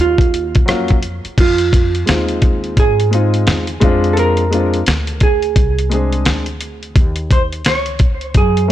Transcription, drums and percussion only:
0.18 kick, closed hi-hat
0.34 closed hi-hat
0.55 kick, closed hi-hat
0.68 cross-stick, closed hi-hat
0.88 kick, closed hi-hat
1.03 closed hi-hat
1.25 closed hi-hat
1.38 kick, closed hi-hat, crash
1.58 closed hi-hat
1.73 kick, closed hi-hat
1.95 closed hi-hat
2.07 snare, closed hi-hat
2.28 closed hi-hat
2.42 kick, closed hi-hat
2.64 closed hi-hat
2.77 kick, closed hi-hat
3.00 closed hi-hat
3.13 closed hi-hat
3.34 closed hi-hat
3.47 snare, closed hi-hat
3.67 closed hi-hat
3.81 kick, closed hi-hat
4.04 closed hi-hat
4.17 closed hi-hat
4.37 closed hi-hat
4.53 closed hi-hat
4.74 closed hi-hat
4.86 snare, closed hi-hat
5.07 closed hi-hat
5.20 kick, closed hi-hat
5.42 closed hi-hat
5.56 kick, closed hi-hat
5.79 closed hi-hat
5.91 closed hi-hat
6.12 closed hi-hat
6.25 snare, closed hi-hat
6.46 closed hi-hat
6.61 closed hi-hat
6.83 closed hi-hat
6.96 kick, closed hi-hat
7.16 closed hi-hat
7.31 kick, closed hi-hat
7.53 closed hi-hat
7.65 snare, closed hi-hat
7.86 closed hi-hat
7.99 kick, closed hi-hat
8.21 closed hi-hat
8.34 kick, closed hi-hat
8.57 closed hi-hat

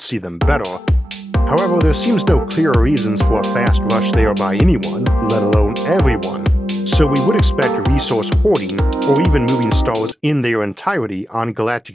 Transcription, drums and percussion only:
0.41 kick
0.65 open hi-hat
0.88 kick
1.11 open hi-hat
1.34 kick
1.58 open hi-hat
1.81 kick
2.04 open hi-hat
2.27 kick
2.51 open hi-hat
2.74 kick
2.97 open hi-hat
3.20 kick
3.44 open hi-hat
3.67 kick
3.90 open hi-hat
4.13 kick
4.37 open hi-hat
4.60 kick
4.83 open hi-hat
5.06 kick
5.30 open hi-hat
5.53 kick
5.76 open hi-hat
5.99 kick
6.23 open hi-hat
6.46 kick
6.69 open hi-hat
6.92 kick
7.16 open hi-hat
7.39 kick
7.62 open hi-hat
7.85 kick, closed hi-hat
8.09 open hi-hat
8.23 closed hi-hat
8.32 kick, closed hi-hat
8.55 open hi-hat
8.69 closed hi-hat
8.78 kick, closed hi-hat
8.93 closed hi-hat
9.02 open hi-hat
9.16 closed hi-hat
9.25 kick, closed hi-hat
9.48 open hi-hat
9.62 closed hi-hat
9.71 kick, closed hi-hat
9.95 open hi-hat

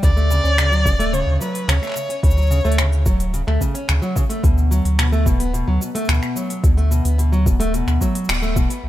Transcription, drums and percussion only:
0.03 kick, open hi-hat, cabasa
0.17 cabasa
0.31 cabasa
0.45 cabasa
0.58 finger snap, open hi-hat, cabasa
0.73 cabasa
0.86 kick, cabasa
1.00 open hi-hat, cabasa
1.14 open hi-hat, cabasa
1.41 cabasa
1.55 open hi-hat, cabasa
1.69 finger snap, open hi-hat, cabasa
1.83 finger snap, cabasa
1.85 finger snap
1.87 finger snap
1.89 finger snap
1.92 finger snap
1.94 finger snap, cabasa
2.10 open hi-hat, cabasa
2.23 kick, open hi-hat
2.31 cabasa
2.38 cabasa
2.42 cabasa
2.47 cabasa
2.51 cabasa
2.60 cabasa
2.65 cabasa
2.72 open hi-hat
2.78 finger snap, open hi-hat, cabasa
2.93 cabasa
3.06 kick, cabasa
3.20 open hi-hat, cabasa
3.34 open hi-hat, cabasa
3.48 finger snap
3.61 kick, cabasa
3.75 open hi-hat, cabasa
3.89 finger snap, open hi-hat, cabasa
4.03 cabasa
4.16 kick, cabasa
4.30 open hi-hat, cabasa
4.44 kick, open hi-hat, cabasa
4.58 cabasa
4.72 cabasa
4.85 open hi-hat
4.99 finger snap, open hi-hat, cabasa
5.13 cabasa
5.26 kick, cabasa
5.40 open hi-hat, cabasa
5.54 open hi-hat, cabasa
5.82 cabasa
5.95 open hi-hat, cabasa
6.05 cabasa
6.09 finger snap, open hi-hat, cabasa
6.23 finger snap, cabasa
6.36 cabasa
6.50 open hi-hat, cabasa
6.64 kick, open hi-hat, cabasa
6.78 cabasa
6.92 cabasa
7.05 open hi-hat, cabasa
7.19 open hi-hat, cabasa
7.33 cabasa
7.46 kick, cabasa
7.60 open hi-hat, cabasa
7.74 open hi-hat, cabasa
7.88 finger snap, cabasa
8.01 kick, cabasa
8.15 open hi-hat, cabasa
8.25 cabasa
8.29 finger snap, open hi-hat, cabasa
8.34 cabasa
8.43 cabasa
8.56 kick, cabasa
8.70 open hi-hat, cabasa

